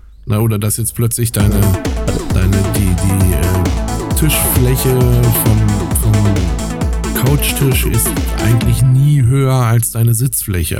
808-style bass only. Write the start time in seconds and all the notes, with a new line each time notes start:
1.51 A1
1.62 A1
1.97 A1
2.07 A1
2.42 A1
2.53 A1
2.64 A1
2.87 A1
2.98 A1
3.32 A1
3.43 A1
3.77 A1
3.88 A1
4.22 A1
4.33 A1
4.45 A1
4.67 A1
4.78 A1
5.12 A1
5.23 A1
5.57 A1
5.68 A1
6.03 A1
6.14 A1
6.25 A1
6.48 A1
6.59 A1
6.93 A1
7.04 A1
7.38 A1
7.49 A1
7.83 A1
7.94 A1
8.06 A1
8.28 A1
8.39 A1
8.62 A1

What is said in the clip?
Na, oder dass jetzt plötzlich deine, Also, deine, die, die äh, Tischfläche vom, vom Couchtisch ist eigentlich nie höher als deine Sitzfläche.